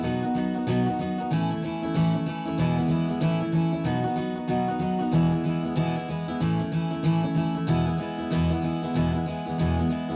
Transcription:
X:1
M:4/4
L:1/8
Q:"Swing" 1/4=189
K:E
V:1 name="Steel-string acoustic guitar"
[B,,F,B,DF] [B,DF] [F,B,DF] [B,DF] [B,,F,B,DF] [B,DF] [F,B,DF] [B,DF] | [A,,E,A,CE] [A,CE] [E,A,CE] [A,CE] [A,,E,A,CE] [A,CE] [E,A,CE] [A,CE] | [E,,B,,E,G,B,E] [E,G,B,E] [E,G,B,E] [E,G,B,E] [A,,E,A,CE] [A,CE] [E,A,CE] [A,CE] | [B,,F,B,DF] [B,DF] [F,B,DF] [B,DF] [B,,F,B,DF] [B,DF] [F,B,DF] [B,DF] |
[E,,B,,E,G,B,E] [E,G,B,E] [E,G,B,E] [E,G,B,E] [E,,B,,E,G,B,E] [E,G,B,E] [E,G,B,E] [E,G,B,E] | [A,,E,A,CE] [A,CE] [E,A,CE] [A,CE] [A,,E,A,CE] [A,CE] [E,A,CE] [A,CE] | [E,,B,,E,G,B,E] [E,G,B,E] [E,G,B,E] [E,G,B,E] [E,,B,,E,G,B,E] [E,G,B,E] [E,G,B,E] [E,G,B,E] | [E,,B,,E,G,B,E] [E,G,B,E] [E,G,B,E] [E,G,B,E] [E,,B,,E,G,B,E] [E,G,B,E] [E,G,B,E] [E,G,B,E] |]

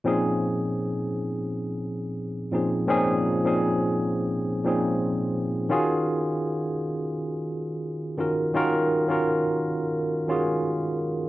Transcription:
X:1
M:4/4
L:1/16
Q:"Swing 16ths" 1/4=85
K:Bbm
V:1 name="Tine electric piano"
[B,,F,CDEA]4- [B,,F,CDEA] z8 z [B,,F,CDEA] z | [B,,F,CDEA]2 z [B,,F,CDEA]4- [B,,F,CDEA] z2 [B,,F,CDEA]4 z2 | [E,DFGA]4- [E,DFGA] z8 z [E,DFGB] z | [E,DFGB]2 z [E,DFGB]4- [E,DFGB] z2 [E,DFGA]4 z2 |]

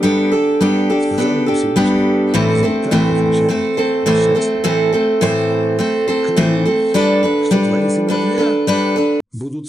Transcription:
X:1
M:4/4
L:1/8
Q:"Swing 16ths" 1/4=104
K:Ador
V:1 name="Steel-string acoustic guitar"
[G,B,DGA] [DGA] [G,B,DGA] [DGA] [B,DGA] [DGA] [G,B,DGA]2 | [A,,E,A,CAc] [A,CAc] [A,,E,A,CAc]2 [A,CAc] [A,CAc] [A,,E,A,CAc] [A,CAc] | [A,,E,A,CAc] [A,CAc] [A,,E,A,CAc]2 [A,CAc] [A,CAc] [A,,E,A,CAc] [A,CAc] | [G,DAB] [DAB] [G,DAB]2 [G,DAB] [DAB] [G,DAB] [DAB] |]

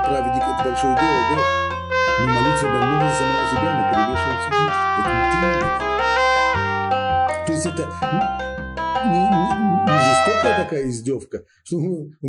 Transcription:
X:1
M:4/4
L:1/8
Q:1/4=162
K:Fm
V:1 name="Trumpet"
z4 z B2 d- | d z c2 B2 A2 | B4- B G B2 | A G2 F3 G A |
B c2 B2 z3 | z8 | z4 z =e3 | a z6 z |]
V:2 name="Cuban tres"
C2 =E C2 E2 F- | F c2 F2 c2 G | C2 =E C2 E2 F | z F2 C F c2 =E |
C2 =E G2 C2 _E- | E F2 C F c2 =E | C2 =E G2 C2 _E | [Fce] z6 z |]
V:3 name="Upright bass" clef=bass
C,,3 C,,3 F,,2- | F,,3 C,,3 C,,2- | C,,3 G,,2 G,, F,,2- | F,,3 C,,3 C,,2- |
C,,3 G,,3 F,,2- | F,,3 C,,3 C,,2- | C,,3 G,,3 F,,2 | F,,, z6 z |]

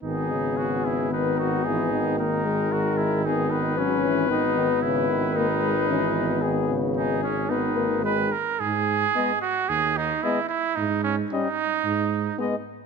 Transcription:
X:1
M:4/4
L:1/8
Q:1/4=112
K:G#m
V:1 name="Trumpet"
G4 B F G2 | A4 G B3- | B2 B6 | G z G2 B2 B z |
z2 d2 z2 d2 | z2 d2 z2 d2 |]
V:2 name="Trumpet"
D2 F E D4 | D2 F E D2 C2 | D2 E2 D4- | D z D C D2 B A |
G3 F G D E E | D C D4 z2 |]
V:3 name="French horn"
B,8 | A, G,3 B,2 C2 | B,4 A, G, C B,- | B,3 z B, A, G, z |
z2 B,2 z2 B,2 | z2 C2 z2 B,2 |]
V:4 name="Trombone" clef=bass
D, C,3 D,2 E, D,- | D,2 D,4 F, E, | D, D, C, D,3 E,2 | D, C,2 z D,2 D, z |
z2 G,2 z2 G,2 | z2 =G,2 z2 ^G,2 |]
V:5 name="Tuba" clef=bass
G,,,8- | G,,,8 | G,,,8- | G,,,6- G,,, z |
G,,2 z2 D,,2 z2 | G,,2 z2 G,,2 z2 |]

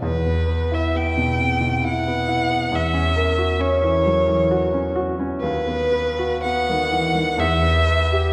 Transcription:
X:1
M:3/4
L:1/16
Q:1/4=66
K:Em
V:1 name="Violin"
B3 e g4 f4 | e4 ^c6 z2 | B4 f4 e4 |]
V:2 name="Grand piano"
E,, B, B E B, B,, C, B,, E B, E B, | E,, ^C ^A F C E, F, E, F C F C | ^D,, B, B F B, ^D, E, D, E,, B, B G |]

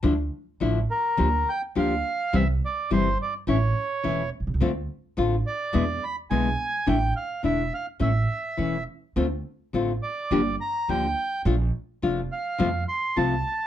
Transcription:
X:1
M:4/4
L:1/16
Q:1/4=105
K:Dm
V:1 name="Bandoneon"
z6 B4 g2 f4 | e2 d2 c2 d2 ^c6 z2 | z6 d4 =b2 ^g4 | g2 f2 e2 f2 e6 z2 |
z6 d4 b2 g4 | z6 f4 c'2 a4 |]
V:2 name="Nylon-string guitar"
[D,F,A,DE]2 z2 [D,F,A,DE]2 z2 [D,F,B,DG]2 z2 [D,F,B,DG]2 z2 | [C,E,G,CE]2 z2 [C,E,G,CE]2 z2 [E,A,^CE]2 z2 [E,A,CE]2 z2 | [D,A,CF]2 z2 [D,A,CF]2 z2 [=B,,D,^G,=B,E]2 z2 [B,,D,G,B,E]2 z2 | [D,A,DE]2 z2 [D,A,DE]2 z2 [E,A,^CE]2 z2 [E,A,CE]2 z2 |
[D,A,CF]2 z2 [D,A,CF]2 z2 [D,F,B,DG]2 z2 [D,F,B,DG]2 z2 | [F,A,DF]2 z2 [F,A,DF]2 z2 [C,F,A,CF]2 z2 [C,F,A,CF]2 z2 |]
V:3 name="Upright bass" clef=bass
D,,3/2 z2 z/2 A,,,3/2 z2 z/2 D,,3/2 z2 z/2 D,,3/2 z2 z/2 | C,,3/2 z2 z/2 G,,,3/2 z2 z/2 A,,,3/2 z2 z/2 E,,,3/2 z =B,,,/2 C,,/2 ^C,,/2 | D,,3/2 z2 z/2 A,,,3/2 z2 z/2 E,,3/2 z2 z/2 =B,,,3/2 z2 z/2 | A,,,3/2 z2 z/2 E,,,3/2 z2 z/2 A,,,3/2 z2 z/2 E,,,3/2 z2 z/2 |
D,,3/2 z2 z/2 A,,,3/2 z2 z/2 G,,,3/2 z2 z/2 D,,3/2 z2 z/2 | B,,,3/2 z2 z/2 F,,,3/2 z2 z/2 F,,3/2 z2 z/2 C,,3/2 z2 z/2 |]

